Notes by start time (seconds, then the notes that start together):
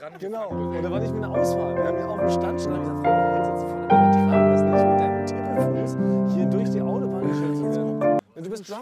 0.50 F2
0.94 C3
1.34 F3 F4 D5
1.76 E4 C5
2.18 F2 F4 D5
2.65 D3
3.04 F3 A#4 F5
3.90 G2 A#4 G5
4.32 D3 G4 E5
4.73 A#3 G4 D5
5.56 C3 E4 C5
5.99 G3
6.40 C3
7.22 D3
7.63 A3
8.01 D3 F4 D5